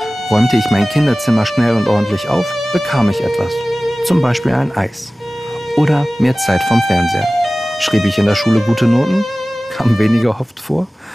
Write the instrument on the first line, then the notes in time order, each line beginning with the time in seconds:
violin
0.01 F#5
0.81 D#5
1.08 D5
1.86 C5
2.10 D5
3.13 A#4
5.18 A#4
6.37 G5
7.21 F5
7.45 D#5
8.28 D5
8.57 C5
9.82 D5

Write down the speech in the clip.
Räumte ich mein Kinderzimmer schnell und ordentlich auf, bekam ich etwas. Zum Beispiel ein Eis. Oder mehr Zeit vom Fernseher. Schrieb ich in der Schule gute Noten? Kam weniger oft vor?